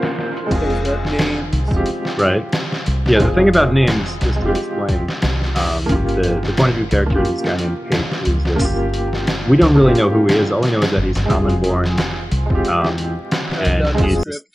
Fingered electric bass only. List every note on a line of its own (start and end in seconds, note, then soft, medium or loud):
0.51 1.49 F1 loud
1.53 1.69 C2 medium
1.71 1.84 F1 medium
2.87 3.17 C2 medium
3.20 4.19 F1 loud
4.22 4.39 C2 loud
4.41 4.54 F1 medium
5.23 5.88 C2 medium
5.90 6.88 G1 loud
6.92 7.08 C#2 loud
7.11 7.23 G1 medium
8.27 8.56 C#2 medium
8.60 9.58 G1 loud
9.62 9.78 C#2 medium
9.81 9.93 G1 medium
10.97 11.13 G1 medium
11.16 11.28 G1 loud
11.30 12.28 F1 medium
12.32 12.48 C2 medium
12.51 12.63 F1 medium
13.66 13.96 C2 medium
13.99 14.23 F1 loud